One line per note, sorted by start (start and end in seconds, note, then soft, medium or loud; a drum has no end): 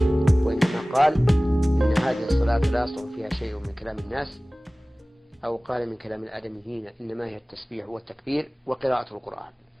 0.00 0.24 D2 medium
0.00 0.58 C4 medium
0.00 1.25 F#4 medium
0.00 1.24 G#4 soft
0.00 0.57 A4 medium
0.27 kick medium
0.27 shaker soft
0.61 snare loud
0.61 closed hi-hat medium
0.95 shaker soft
1.15 1.27 B1 medium
1.28 1.89 C#2 medium
1.28 1.75 F3 soft
1.28 1.79 C4 medium
1.28 1.76 D#4 medium
1.28 1.83 G#4 medium
1.28 kick loud
1.28 closed hi-hat medium
1.63 shaker soft
1.81 2.27 D#4 medium
1.81 2.31 C5 medium
1.96 snare loud
1.96 closed hi-hat medium
2.29 2.60 C2 medium
2.29 2.62 C#4 medium
2.29 2.64 A#4 medium
2.29 shaker soft
2.62 3.27 C4 medium
2.62 3.26 G#4 medium
2.62 kick medium
2.62 closed hi-hat medium
2.97 shaker soft
3.31 3.61 C2 medium
3.31 snare loud
3.31 closed hi-hat medium
3.64 3.95 F#1 medium
3.64 kick medium
3.64 shaker soft
3.98 4.29 F1 loud
3.98 4.46 G#3 soft
3.98 4.49 C4 medium
3.98 4.46 D#4 soft
3.98 4.45 G4 medium
3.98 4.53 G#4 medium
3.98 kick loud
3.98 closed hi-hat medium
4.32 4.50 F1 medium
4.32 closed hi-hat soft
4.32 shaker soft
4.52 4.97 D#4 medium
4.52 5.01 C5 medium
4.65 4.96 C2 medium
4.65 snare loud
4.65 closed hi-hat medium
4.99 5.31 D4 medium
4.99 5.34 A#4 medium
4.99 shaker soft
5.32 5.63 E1 medium
5.32 5.80 D3 soft
5.32 5.80 F#3 soft
5.32 5.80 G#3 soft
5.32 6.31 B3 medium
5.32 5.80 C#4 medium
5.32 6.30 G#4 medium
5.32 kick medium
5.32 closed hi-hat medium
5.66 5.97 F#1 medium
5.66 kick medium
5.66 closed hi-hat soft
5.66 shaker soft
6.01 6.19 G#1 medium
6.01 closed hi-hat medium
6.34 6.52 E1 medium
6.34 snare medium
6.34 shaker soft
6.54 6.67 F#1 medium
6.54 snare medium